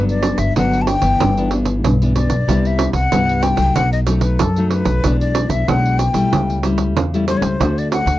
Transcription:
Already playing: upright bass G1, nylon-string guitar G2 F#3 B3 D4
0.09 flute D5, pandeiro
0.23 pandeiro
0.38 upright bass G1, flute E5, pandeiro
0.56 upright bass G1, nylon-string guitar D3 F#3 B3 D4, flute F#5, pandeiro
0.73 pandeiro
0.82 flute A5
0.87 flute G5, pandeiro
1.02 upright bass G1, nylon-string guitar E3 B3 D4, pandeiro
1.20 upright bass G1, nylon-string guitar G2, pandeiro
1.37 nylon-string guitar E3 B3 D4, pandeiro
1.51 nylon-string guitar E3 B3 D4, pandeiro
1.65 pandeiro
1.84 upright bass B1, nylon-string guitar G2, pandeiro
2.02 nylon-string guitar E3 B3 D4, pandeiro
2.16 nylon-string guitar E3 B3 D4, flute D5, pandeiro
2.30 upright bass B1, pandeiro
2.48 upright bass C2, nylon-string guitar C3 G3 B3 E4, pandeiro
2.65 flute E5, pandeiro
2.79 pandeiro
2.93 upright bass C2, flute F#5, pandeiro
3.12 upright bass C2, nylon-string guitar G2 G3 B3 E4, pandeiro
3.29 pandeiro
3.43 flute G5, pandeiro
3.57 upright bass C2, nylon-string guitar F#3 A3 D#4, pandeiro
3.76 upright bass B1, nylon-string guitar B2, flute F#5, pandeiro
3.93 flute D#5, pandeiro
4.07 nylon-string guitar F#3 A3 D#4, pandeiro
4.21 flute B4, pandeiro
4.39 upright bass F#2, nylon-string guitar F#2, flute A4, pandeiro
4.56 nylon-string guitar F#3 A3 D#4, pandeiro
4.71 flute B4, pandeiro
4.85 upright bass B1, pandeiro
5.04 upright bass B1, nylon-string guitar B2 E3 G#3 D4, pandeiro
5.21 flute D5, pandeiro
5.35 pandeiro
5.49 upright bass B1, flute E5, pandeiro
5.68 upright bass B1, nylon-string guitar B2 E3 G#3 D4, flute F#5, pandeiro
5.86 pandeiro
5.98 flute G5, pandeiro
6.13 upright bass B1, nylon-string guitar G3 A3 E4, pandeiro
6.32 upright bass C#2, nylon-string guitar C#3, pandeiro
6.50 pandeiro
6.63 nylon-string guitar G3 A3 E4, pandeiro
6.78 pandeiro
6.97 upright bass E2, nylon-string guitar C#3, pandeiro
7.14 nylon-string guitar G3 A3 E4, pandeiro
7.28 nylon-string guitar G3 A3 E4, flute C5, pandeiro
7.37 flute C#5
7.42 upright bass C#2, flute C5, pandeiro
7.60 upright bass D2, nylon-string guitar D3 A3 D4 F#4, pandeiro
7.78 flute D5, pandeiro
7.92 flute F#5, pandeiro
8.06 upright bass D2, pandeiro

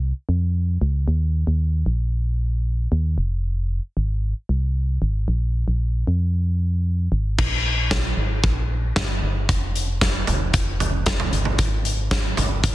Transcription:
Already playing: fm bass C2
0.29 fm bass F2
0.81 fm bass C#2
1.08 fm bass D#2
1.47 fm bass D#2
1.86 fm bass A#1
2.92 fm bass D#2
3.18 fm bass F1
3.97 fm bass G#1
4.49 fm bass C2
5.02 fm bass G#1
5.28 fm bass A#1
5.68 fm bass A#1
6.07 fm bass F2
7.12 fm bass G#1
7.38 fm bass A#1, kick, crash
7.91 kick, snare
8.17 fm bass G#1
8.44 fm bass A#1, kick
8.96 fm bass G1, kick, snare
9.22 fm bass G1
9.49 fm bass F1, kick, closed hi-hat
9.76 closed hi-hat
10.01 kick, snare, closed hi-hat
10.27 fm bass F1, closed hi-hat, floor tom
10.53 fm bass F1, kick, closed hi-hat
10.80 closed hi-hat, floor tom
11.06 kick, snare, closed hi-hat
11.20 floor tom
11.33 fm bass G1, closed hi-hat
11.45 floor tom
11.58 fm bass G#1, kick, closed hi-hat
11.85 closed hi-hat
12.11 kick, snare, closed hi-hat
12.37 fm bass G1, closed hi-hat, floor tom
12.63 fm bass G#1, kick, closed hi-hat

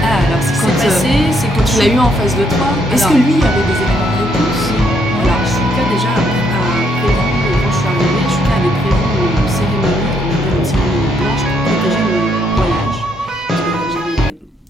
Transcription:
Already playing: picked electric bass F#1, distorted electric guitar F#2 C#3 F#3, overdriven electric guitar A3 C#4 F#4, lead electric guitar A5
0.17 lead electric guitar G#5, kick, crash
0.22 snare
0.66 picked electric bass B1, snare, crash
1.13 kick, crash
1.58 picked electric bass C#2, distorted electric guitar F#2 C#3 F#3, kick, crash
2.04 picked electric bass B1, kick, crash
2.49 picked electric bass D#1, snare, crash
2.96 crash
3.40 picked electric bass E1, distorted electric guitar E2 B2 E3, overdriven electric guitar G#3, lead electric guitar F#5, kick, crash
3.44 overdriven electric guitar B3 E4
3.88 picked electric bass G#1, lead electric guitar E5, kick, crash
4.33 picked electric bass G#1, snare, crash
4.79 lead electric guitar C#5, kick, crash
5.23 picked electric bass B1, distorted electric guitar E2 B2 E3, kick, crash
5.27 lead electric guitar B4
5.71 crash
6.16 picked electric bass C#2, lead electric guitar B4, snare, crash
6.62 lead electric guitar C#5, crash
7.06 picked electric bass F#1, distorted electric guitar F#2 C#3 F#3, overdriven electric guitar A3 C#4 F#4, kick, crash
7.53 kick, snare, crash
7.99 picked electric bass B1, snare, crash
8.45 kick, crash
8.90 picked electric bass C#2, distorted electric guitar F#2 C#3 F#3, kick, crash
9.37 picked electric bass B1, kick, crash
9.82 picked electric bass F#1, snare, crash
10.30 snare
10.51 floor tom
10.74 picked electric bass C#1, distorted electric guitar C#2 C#3, kick, open hi-hat
11.21 lead electric guitar B4
11.45 lead electric guitar C#5
11.65 picked electric bass A1, distorted electric guitar A2 A3, snare, open hi-hat
11.90 snare
12.57 picked electric bass D1, distorted electric guitar D2 D3, kick, open hi-hat
13.28 lead electric guitar B4
13.48 lead electric guitar G#4, snare, open hi-hat
13.74 lead electric guitar B4
13.96 lead electric guitar G#4
14.18 picked electric bass F#1, distorted electric guitar F#2 F#3, kick

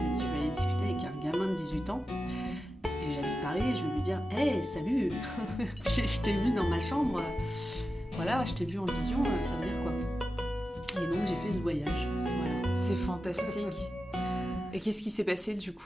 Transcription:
Already playing: upright bass B1, steel-string acoustic guitar B2 F#3 B3 C#4 F#4, clean electric guitar G#4
0.20 steel-string acoustic guitar B2 F#3 B3 C#4 F#4, clean electric guitar F#4
0.41 clean electric guitar E4
0.57 upright bass F#2, clean electric guitar F#4
0.95 upright bass C#2, steel-string acoustic guitar B2 F#3
1.31 steel-string acoustic guitar B2 F#3, clean electric guitar B4
1.70 upright bass B1, steel-string acoustic guitar B2 F#3
2.08 steel-string acoustic guitar B2 F#3 B3 C#4 F#4
2.46 upright bass C#2, steel-string acoustic guitar B2 F#3
2.84 upright bass D2, steel-string acoustic guitar D3 A3 D4 F#4, clean electric guitar A4
3.22 steel-string acoustic guitar D3 A3 D4 F#4, clean electric guitar G#4
3.45 clean electric guitar F#4
3.60 upright bass A2, clean electric guitar F#4
3.96 upright bass F#2, steel-string acoustic guitar D3 A3
4.34 steel-string acoustic guitar D3 A3, clean electric guitar A4
4.72 upright bass D2, steel-string acoustic guitar D3 A3
5.10 steel-string acoustic guitar D3 A3 D4 F#4
5.47 upright bass G#1, steel-string acoustic guitar D3 A3
5.84 upright bass A1, steel-string acoustic guitar A2 E3 A3 C#4 E4, clean electric guitar C#5
6.23 steel-string acoustic guitar A2 E3 A3 C#4 E4, clean electric guitar A4
6.45 clean electric guitar G#4
6.60 upright bass E2, clean electric guitar A4
6.99 upright bass C#2, steel-string acoustic guitar A2 E3
7.18 clean electric guitar A4
7.36 steel-string acoustic guitar A2 E3, upright bass A2
7.74 upright bass A1, steel-string acoustic guitar A2 E3
8.12 steel-string acoustic guitar A2 E3 A3 C#4 E4, muted upright bass stroke
8.34 upright bass A1
8.49 steel-string acoustic guitar A2 E3, upright bass A2
8.87 upright bass E1, steel-string acoustic guitar E2 B2 E3 G#3 B3 E4, clean electric guitar B4
9.24 steel-string acoustic guitar E2 B2 E3 G#3 B3 E4, clean electric guitar G#4
9.45 clean electric guitar B4
9.62 upright bass B1, clean electric guitar C#5
9.98 upright bass G#1, steel-string acoustic guitar E2 B2 E3
10.21 clean electric guitar B4
10.37 steel-string acoustic guitar E2 B2 E3, clean electric guitar B4
10.74 upright bass E1, steel-string acoustic guitar E2 B2 E3
10.96 clean electric guitar C#5
11.11 steel-string acoustic guitar E2 B2 E3 G#3 B3 E4, clean electric guitar B4
11.49 upright bass A1, steel-string acoustic guitar E2 B2 E3
11.87 upright bass B1, steel-string acoustic guitar B2 F#3 B3 C#4 F#4, clean electric guitar F#4
12.26 steel-string acoustic guitar B2 F#3 B3 C#4 F#4, clean electric guitar G#4
12.46 clean electric guitar A4
12.64 upright bass F#2, clean electric guitar B4
13.01 upright bass C#2, steel-string acoustic guitar B2 F#3
13.38 steel-string acoustic guitar B2 F#3, clean electric guitar C#5
13.76 upright bass B1, steel-string acoustic guitar B2 F#3
14.13 steel-string acoustic guitar B2 F#3 B3 C#4 F#4, clean electric guitar F#4
14.51 upright bass C#2, steel-string acoustic guitar B2 F#3

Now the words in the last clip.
me dis, je vais aller discuter avec un gamin de 18 ans. Et j'habite Paris, et je vais lui dire Hé, salut Je t'ai vu dans ma chambre, euh, voilà, je t'ai vu en vision, euh, ça veut dire quoi? Et donc j'ai fait ce voyage, voilà. C'est fantastique. Et qu'est-ce qui s'est passé du coup?